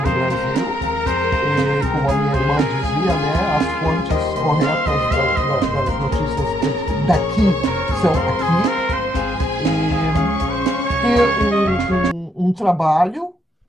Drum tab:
HH |x-x-x-x-x-x-x-x-|x-x-x-x-x-x-x-o-|x-x-x-x-x-x-x-x-|x-x-x-x-x-x-x-x-|
SD |--o-o-------o--o|----oo------o---|----o-------o--o|----oo------o---|
BD |o-----o-o-o---o-|o-o---o-o-o---o-|o-----o-o-o---o-|o-o---o-o-o---o-|

HH |x-x-x-x-x-x-x-o-|x-x-x-x-x-x-----|
SD |--o-oo------o---|----oo-------o-o|
BD |o-----o-o-o---o-|o-o---o-o-o-----|